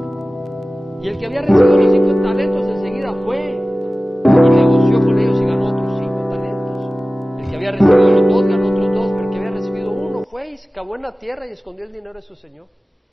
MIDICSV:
0, 0, Header, 1, 2, 480
1, 0, Start_track
1, 0, Key_signature, 1, "major"
1, 0, Tempo, 500000
1, 9831, End_track
2, 0, Start_track
2, 0, Title_t, "Felt piano"
2, 0, Program_c, 0, 0
2, 0, Control_c, 0, 64, 127
2, 0, Note_on_c, 0, 48, 51
2, 0, Note_on_c, 0, 52, 49
2, 0, Note_on_c, 0, 59, 58
2, 0, Note_on_c, 0, 64, 68
2, 0, Note_on_c, 0, 76, 87
2, 1051, Note_off_c, 0, 76, 0
2, 1060, Note_off_c, 0, 64, 0
2, 1425, Note_on_c, 0, 55, 68
2, 1449, Note_on_c, 0, 62, 69
2, 1478, Note_on_c, 0, 66, 75
2, 1485, Control_c, 0, 64, 0
2, 1488, Note_off_c, 0, 48, 0
2, 1490, Note_off_c, 0, 52, 0
2, 1494, Note_off_c, 0, 59, 0
2, 1502, Note_on_c, 0, 69, 67
2, 1532, Note_on_c, 0, 71, 85
2, 1675, Control_c, 0, 64, 127
2, 4063, Note_off_c, 0, 55, 0
2, 4076, Note_off_c, 0, 62, 0
2, 4079, Note_on_c, 0, 48, 86
2, 4090, Note_off_c, 0, 66, 0
2, 4102, Note_off_c, 0, 69, 0
2, 4102, Note_on_c, 0, 55, 68
2, 4117, Note_off_c, 0, 71, 0
2, 4123, Note_on_c, 0, 62, 72
2, 4138, Control_c, 0, 64, 0
2, 4147, Note_on_c, 0, 64, 77
2, 4164, Note_on_c, 0, 66, 73
2, 4185, Note_on_c, 0, 71, 89
2, 4300, Control_c, 0, 64, 127
2, 7096, Note_off_c, 0, 48, 0
2, 7107, Note_off_c, 0, 55, 0
2, 7118, Note_off_c, 0, 62, 0
2, 7130, Note_off_c, 0, 64, 0
2, 7138, Note_off_c, 0, 66, 0
2, 7149, Note_off_c, 0, 71, 0
2, 7488, Note_on_c, 0, 55, 76
2, 7513, Note_on_c, 0, 62, 73
2, 7540, Note_on_c, 0, 66, 71
2, 7551, Control_c, 0, 64, 0
2, 7564, Note_on_c, 0, 69, 73
2, 7592, Note_on_c, 0, 71, 98
2, 7720, Control_c, 0, 64, 127
2, 9831, Note_off_c, 0, 55, 0
2, 9831, Note_off_c, 0, 62, 0
2, 9831, Note_off_c, 0, 66, 0
2, 9831, Note_off_c, 0, 69, 0
2, 9831, Note_off_c, 0, 71, 0
2, 9831, End_track
0, 0, End_of_file